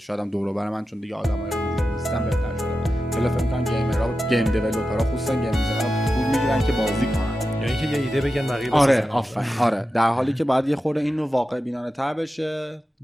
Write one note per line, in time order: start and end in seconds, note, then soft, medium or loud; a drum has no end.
1.24 5.50 E1 medium
1.24 1.40 E4 medium
1.24 kick medium
1.24 shaker soft
1.51 1.77 G#4 medium
1.51 shaker soft
1.78 1.94 B4 medium
1.78 kick medium
1.78 shaker soft
2.05 2.30 E5 medium
2.05 shaker medium
2.32 2.57 B4 medium
2.32 kick medium
2.32 shaker soft
2.59 2.84 G#4 medium
2.59 shaker soft
2.85 3.11 E4 medium
2.85 kick medium
2.85 shaker soft
3.12 3.38 G#4 medium
3.12 shaker medium
3.39 3.54 E4 medium
3.39 kick medium
3.39 shaker soft
3.66 3.91 G#4 medium
3.66 shaker soft
3.93 4.08 B4 medium
3.93 kick medium
3.93 shaker soft
4.19 4.45 E5 medium
4.19 shaker medium
4.46 4.72 B4 medium
4.46 kick medium
4.46 shaker soft
4.73 4.98 G#4 medium
4.73 shaker medium
5.00 5.25 E4 medium
5.00 kick medium
5.00 shaker soft
5.26 5.52 G#4 medium
5.26 shaker medium
5.53 9.79 A1 medium
5.53 9.78 A3 medium
5.53 9.78 B3 medium
5.53 5.69 C#4 medium
5.53 9.78 C#4 medium
5.53 5.82 F#5 medium
5.53 kick medium
5.53 shaker soft
5.80 6.05 E4 medium
5.80 6.36 G#5 medium
5.80 shaker medium
6.07 6.22 A4 medium
6.07 kick loud
6.07 shaker soft
6.33 6.59 B4 medium
6.33 6.62 A5 loud
6.33 shaker medium
6.60 6.86 A4 medium
6.60 6.88 F#5 loud
6.60 kick loud
6.60 shaker soft
6.87 7.13 E4 medium
6.87 7.41 E5 medium
6.87 shaker medium
7.14 7.39 C#4 medium
7.14 kick loud
7.14 shaker soft
7.41 7.66 E4 medium
7.41 shaker medium
7.67 7.83 C#4 medium
7.67 7.97 F#5 loud
7.67 kick loud
7.67 shaker soft
7.94 8.20 E4 medium
7.94 8.23 E5 medium
7.94 shaker medium
8.21 8.36 A4 medium
8.21 8.77 F#5 loud
8.21 kick loud
8.21 shaker soft
8.48 8.73 B4 medium
8.48 shaker medium
8.74 9.00 A4 medium
8.74 9.55 E5 medium
8.74 kick loud
8.74 shaker soft
9.01 9.27 E4 medium
9.01 shaker medium
9.28 9.54 C#4 medium
9.28 kick loud
9.28 shaker soft
9.55 9.80 E4 medium
9.55 shaker medium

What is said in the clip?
شادم دور بر من چون دیگه آدمای اونجوری نیستن بهتر شده. خیلی فکر می‌کنن گیمرها game developer ها خصوصا game designer ها پول می‌گیرن که بازی کنن. یا اینکه یه ایده بگن بقیه آره آفرین. آره. در حالی که بعد یه خورده اینو واقع بینانه تر بشه